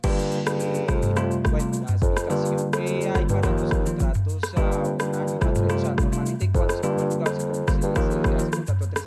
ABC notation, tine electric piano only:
X:1
M:4/4
L:1/16
Q:1/4=106
K:Gm
V:1 name="Tine electric piano" clef=bass
[D,G,B,F]6 [C,G,A,F]2 [C,G,A,F]3 [C,G,A,F] z4 | [D,G,B,F]6 [D,G,B,F]2 [E,F,B,F]3 [E,F,B,F] z4 | [D,G,B,F]6 [C,G,A,F]2 [C,G,A,F]3 [C,G,A,F] z4 | [D,G,B,F]6 [D,G,B,F]2 [E,F,B,F]3 [E,F,B,F] z4 |]